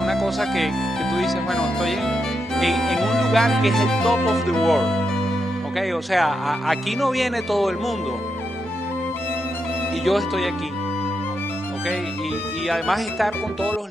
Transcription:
0.00 0.41 C2 medium
0.00 0.32 E5 loud
0.22 0.72 C4 medium
0.35 0.47 F5 loud
0.46 0.92 C2 medium
0.46 2.01 E4 loud
0.46 0.70 G5 loud
0.71 1.23 C4 medium
0.71 0.97 A5 loud
0.96 1.43 C2 medium
0.96 1.22 G5 loud
1.23 1.48 C4 medium
1.23 1.31 E5 medium
1.49 1.93 D2 medium
1.49 1.73 B3 medium
1.49 1.73 F5 loud
1.74 2.23 B3 medium
1.74 1.98 F5 loud
1.99 2.43 D2 medium
1.99 2.51 A4 loud
1.99 2.23 E5 loud
2.24 2.49 B3 medium
2.24 2.32 D5 loud
2.48 2.92 E2 medium
2.48 2.73 C4 medium
2.48 2.75 G4 medium
2.48 2.98 G5 loud
2.73 2.97 C4 medium
2.73 2.99 B4 loud
2.97 4.01 A2 loud
2.97 3.96 C4 loud
2.97 3.47 C5 loud
2.97 3.35 E5 loud
3.36 3.47 F5 loud
3.47 4.55 C5 loud
3.47 3.56 G5 loud
3.74 3.86 A5 loud
3.88 4.00 G5 loud
3.99 4.55 F2 medium
3.99 4.54 C4 medium
3.99 4.09 F5 loud
4.28 4.36 E5 loud
4.53 5.94 G2 medium
4.53 5.07 B3 medium
4.53 5.88 B4 medium
4.53 5.10 E5 loud
5.07 5.92 B3 medium
5.07 5.62 D5 medium
6.13 7.12 C3 medium
6.13 7.18 G3 soft
6.13 6.49 C5 medium
6.13 6.49 C6 medium
6.53 6.58 D5 medium
6.53 6.58 D6 medium
6.65 6.75 E5 medium
6.65 6.90 E6 medium
6.91 7.16 D5 medium
6.91 6.99 D6 medium
7.15 7.66 F2 medium
7.15 8.68 A3 medium
7.15 7.25 C5 medium
7.15 7.23 C6 medium
7.40 7.69 D5 medium
7.40 7.48 D6 medium
7.65 8.67 E2 medium
7.65 8.44 C5 medium
7.65 8.42 C6 medium
8.40 8.66 G4 medium
8.40 8.65 G5 medium
8.64 9.15 F2 medium
8.64 9.14 C4 medium
8.64 8.90 A4 medium
8.64 8.93 A5 medium
8.89 9.14 C5 medium
8.89 9.17 C6 medium
9.15 10.19 E2 medium
9.15 9.62 C4 medium
9.15 9.52 E5 medium
9.15 9.53 E6 loud
9.54 9.67 F5 medium
9.54 9.59 F6 medium
9.65 10.20 C4 medium
9.65 10.03 E5 medium
9.65 10.04 E6 medium
10.04 10.09 C5 medium
10.04 10.11 C6 medium
10.17 10.70 F2 medium
10.17 10.71 D4 medium
10.17 10.25 B4 medium
10.17 10.46 B5 medium
10.44 10.52 A4 medium
10.44 10.71 A5 medium
10.70 12.07 G2 medium
10.70 12.08 D4 medium
10.70 11.23 B4 medium
10.70 11.25 B5 loud
11.23 11.38 C5 medium
11.23 11.37 C6 medium
11.36 11.49 D5 medium
11.36 11.51 D6 medium
11.50 11.55 E5 medium
11.50 11.63 E6 medium
11.64 11.77 F5 medium
11.64 11.69 F6 medium
11.75 11.90 G5 medium
11.75 11.92 G6 medium
11.90 12.03 F5 medium
11.90 12.03 F6 medium
12.03 12.09 E5 medium
12.03 12.19 E6 medium
12.18 12.23 C5 medium
12.18 12.31 C6 medium
12.30 12.36 D#2 medium
12.30 12.36 A4 medium
12.30 12.71 D#5 medium
12.30 12.69 D#6 medium
12.43 12.49 D#2 medium
12.43 12.49 A4 medium
12.57 12.62 D#2 soft
12.57 12.63 F#4 medium
12.70 12.75 D#2 medium
12.70 12.75 A4 medium
12.70 12.84 E5 medium
12.70 12.76 E6 medium
12.82 12.88 D#2 medium
12.82 12.89 A4 medium
12.82 13.08 F#5 medium
12.82 12.90 F#6 medium
12.95 13.00 D#2 soft
12.95 13.01 A4 medium
13.07 13.13 D#2 medium
13.07 13.14 F#4 medium
13.07 13.17 E5 medium
13.07 13.15 E6 medium
13.20 13.25 D#2 medium
13.20 13.27 A4 medium
13.33 13.39 E2 medium
13.33 13.39 G4 medium
13.33 13.42 D5 medium
13.33 13.41 D6 medium
13.46 13.51 E2 medium
13.46 13.52 G4 medium
13.58 13.64 E2 medium
13.58 13.65 E4 medium
13.58 13.76 E5 medium
13.58 13.76 E6 medium
13.71 13.76 E2 medium
13.71 13.76 G4 medium

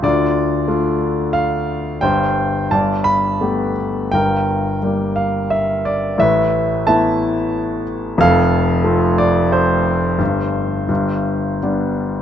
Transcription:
0.03 1.98 D2 medium
0.03 1.98 D3 medium
0.03 0.67 F4 medium
0.03 1.39 D5 medium
0.68 1.98 A3 medium
0.68 1.98 D4 soft
0.68 1.99 F4 medium
1.33 2.04 F5 medium
2.01 2.68 G1 medium
2.01 2.69 G2 medium
2.01 2.68 C5 medium
2.01 2.67 G5 medium
2.71 4.08 G1 medium
2.71 4.08 G2 medium
2.71 3.74 D5 medium
2.71 3.04 A5 medium
3.04 3.72 B5 loud
3.41 4.10 A3 soft
3.41 4.10 B3 soft
3.41 4.11 G4 soft
4.12 6.15 G1 medium
4.12 6.15 G2 medium
4.12 5.14 A#4 medium
4.12 4.78 G5 medium
4.82 6.15 G3 soft
4.82 6.15 A#3 soft
4.82 6.15 G4 soft
5.16 5.51 F5 medium
5.50 5.82 E5 medium
5.85 6.17 D5 medium
6.18 8.15 A1 medium
6.18 8.15 A2 medium
6.18 7.18 B4 medium
6.18 6.86 E5 medium
6.87 8.15 A3 soft
6.87 8.15 B3 soft
6.87 8.16 E4 medium
6.87 7.82 E5 medium
6.87 7.82 A5 medium
8.18 10.16 F1 medium
8.18 10.16 F2 medium
8.18 9.15 A4 medium
8.18 9.15 F5 loud
8.84 10.16 A3 medium
8.84 10.15 C4 soft
8.84 10.16 F4 medium
9.18 9.50 D5 medium
9.52 11.59 A4 medium
9.52 11.59 C5 medium
10.18 10.85 G1 medium
10.18 10.87 G2 medium
10.89 12.22 G1 medium
10.89 12.22 G2 medium
11.62 12.22 G3 soft
11.62 12.22 B3 soft
11.62 12.22 D4 soft

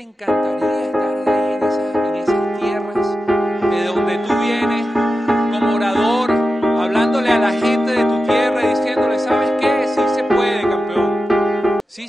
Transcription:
0.27 0.54 C4 medium
0.27 0.54 D#4 soft
0.27 0.54 G#4 medium
0.61 0.87 C4 soft
0.61 0.87 D#4 soft
0.61 0.88 G#4 soft
0.93 1.20 C4 soft
0.93 1.20 D#4 soft
0.93 1.20 G#4 soft
1.26 1.53 C4 medium
1.26 1.53 D#4 medium
1.26 1.53 G#4 medium
1.61 1.87 C4 soft
1.61 1.88 D#4 soft
1.61 1.88 G#4 medium
1.94 2.21 C4 soft
1.94 2.21 D#4 soft
1.94 2.21 G#4 medium
2.27 2.54 G#3 medium
2.27 2.54 F4 soft
2.27 2.54 G4 medium
2.61 2.88 G#3 soft
2.61 2.88 F4 soft
2.61 2.88 G4 soft
2.95 3.21 G#3 soft
2.95 3.21 F4 soft
2.95 3.21 G4 soft
3.28 3.54 G#3 medium
3.28 3.55 F4 medium
3.28 3.55 G4 medium
3.61 3.88 G#3 soft
3.61 3.88 F4 soft
3.61 3.88 G4 medium
3.95 4.22 G#3 medium
3.95 4.22 F4 soft
3.95 4.22 G4 medium
4.29 4.55 A#3 medium
4.29 4.55 D4 medium
4.29 4.56 G#4 medium
4.61 4.88 A#3 soft
4.61 4.88 D4 soft
4.61 4.88 G#4 medium
4.95 5.22 A#3 soft
4.95 5.22 D4 soft
4.95 5.22 G#4 medium
5.28 5.55 A#3 medium
5.28 5.55 D4 medium
5.28 5.55 G#4 medium
5.61 5.88 A#3 medium
5.61 5.88 D4 soft
5.61 5.88 G#4 medium
5.95 6.22 A#3 medium
5.95 6.22 D4 soft
5.95 6.22 G#4 medium
6.28 6.55 A#3 medium
6.28 6.55 D#4 medium
6.28 6.55 G4 medium
6.62 6.89 A#3 soft
6.62 6.89 D#4 soft
6.62 6.89 G4 medium
6.95 7.22 A#3 medium
6.95 7.22 D#4 soft
6.95 7.22 G4 medium
7.28 7.55 A#3 medium
7.28 7.55 D#4 medium
7.28 7.56 G4 medium
7.62 7.89 A#3 medium
7.62 7.89 D#4 medium
7.62 7.89 G4 medium
7.96 8.23 A#3 medium
7.96 8.23 D#4 soft
7.96 8.23 G4 medium
8.28 8.55 C4 medium
8.28 8.56 D#4 medium
8.28 8.56 G#4 medium
8.62 8.89 C4 medium
8.62 8.89 D#4 medium
8.62 8.89 G#4 medium
8.96 9.23 C4 medium
8.96 9.23 D#4 soft
8.96 9.23 G#4 medium
9.30 9.57 C4 medium
9.30 9.56 D#4 medium
9.30 9.57 G#4 medium
9.63 9.89 C4 medium
9.63 9.89 D#4 medium
9.63 9.90 G#4 medium
9.97 10.23 C4 medium
9.97 10.23 D#4 medium
9.97 10.23 G#4 medium
10.30 10.56 G#3 medium
10.30 10.57 F4 medium
10.30 10.57 G4 medium
10.62 10.89 G#3 medium
10.62 10.90 F4 soft
10.62 10.90 G4 medium
10.95 11.23 G#3 medium
10.95 11.23 F4 soft
10.95 11.23 G4 medium
11.30 11.56 G#3 medium
11.30 11.57 F4 medium
11.30 11.57 G4 medium
11.63 11.80 G#3 medium
11.63 11.80 F4 medium
11.63 11.80 G4 medium

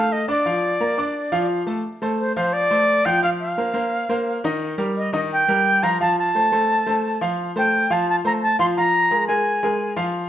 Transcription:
0.00 0.22 A3 medium
0.00 0.23 A4 medium
0.00 0.14 F5 medium
0.00 0.23 A5 medium
0.12 0.29 D#5 medium
0.28 0.43 D4 medium
0.28 0.43 D5 medium
0.28 1.46 D5 medium
0.28 0.43 D6 medium
0.46 0.74 F3 medium
0.46 0.74 F4 medium
0.46 0.74 F5 medium
0.80 0.95 A#3 medium
0.80 0.95 A#4 medium
0.80 0.95 A#5 medium
0.98 1.26 D4 medium
0.98 1.26 D5 medium
0.98 1.26 D6 medium
1.32 1.61 F3 medium
1.32 1.61 F4 medium
1.32 1.61 F5 medium
1.67 1.81 A3 medium
1.67 1.81 A4 medium
1.67 1.81 A5 medium
2.02 2.30 A3 medium
2.02 2.31 A4 medium
2.02 2.31 C5 medium
2.19 2.35 C5 medium
2.36 2.65 F3 medium
2.36 2.65 F4 medium
2.36 2.55 C5 medium
2.36 2.65 F5 medium
2.53 3.07 D5 loud
2.71 2.99 A3 medium
2.71 2.99 A4 medium
2.71 2.99 C5 medium
3.05 3.20 F3 medium
3.05 3.20 F4 medium
3.05 3.20 F5 medium
3.05 3.23 G5 loud
3.22 3.51 F3 medium
3.22 3.51 F4 medium
3.22 3.51 F5 medium
3.22 3.29 F5 loud
3.40 4.40 F5 medium
3.58 3.72 A#3 medium
3.58 3.72 A#4 medium
3.58 3.72 C5 medium
3.74 4.03 A#3 medium
3.74 4.03 A#4 medium
3.74 4.03 C5 medium
4.09 4.38 A#3 medium
4.09 4.38 A#4 medium
4.09 4.38 C5 medium
4.44 4.73 D#3 medium
4.44 4.73 D#4 medium
4.44 4.73 D#5 medium
4.78 5.07 G3 medium
4.78 5.07 G4 medium
4.78 5.07 A#4 medium
4.97 5.13 D#5 medium
5.13 5.41 D#3 medium
5.13 5.42 D#4 medium
5.13 5.42 D#5 medium
5.13 5.20 D#5 medium
5.33 5.85 G5 loud
5.48 5.77 G3 medium
5.48 5.77 G4 medium
5.48 5.77 A#4 medium
5.83 5.97 F3 medium
5.83 5.97 F4 medium
5.83 5.97 F5 medium
5.83 6.00 A#5 loud
6.00 6.29 F3 medium
6.00 6.29 F4 medium
6.00 6.29 F5 medium
6.00 6.17 A5 loud
6.19 7.18 A5 loud
6.35 6.49 A3 medium
6.35 6.49 A4 medium
6.35 6.49 C5 medium
6.52 6.80 A3 medium
6.52 6.80 A4 medium
6.52 6.81 C5 medium
6.86 7.15 A3 medium
6.86 7.15 A4 medium
6.86 7.15 C5 medium
7.21 7.49 F3 medium
7.21 7.50 F4 medium
7.21 7.50 F5 medium
7.56 7.84 A3 medium
7.56 7.84 A4 medium
7.56 7.84 C5 medium
7.56 7.94 G5 medium
7.90 8.18 F3 medium
7.90 8.19 F4 medium
7.90 8.19 F5 medium
7.90 8.08 A5 medium
8.10 8.16 A5 loud
8.25 8.53 A3 medium
8.25 8.53 A4 medium
8.25 8.53 C5 medium
8.25 8.32 A#5 medium
8.43 8.58 A5 loud
8.59 8.73 F3 medium
8.59 8.73 F4 medium
8.59 8.73 F5 medium
8.59 8.66 C6 loud
8.77 9.05 F3 medium
8.77 9.05 F4 medium
8.77 9.06 F5 medium
8.77 9.25 A#5 loud
9.11 9.25 G#3 medium
9.11 9.25 G#4 medium
9.11 9.25 A#4 medium
9.28 9.57 G#3 medium
9.28 9.57 G#4 medium
9.28 9.57 A#4 medium
9.28 9.93 G#5 medium
9.63 9.91 G#3 medium
9.63 9.91 G#4 medium
9.63 9.91 A#4 medium
9.96 10.25 F3 medium
9.96 10.25 F4 medium
9.96 10.25 F5 medium

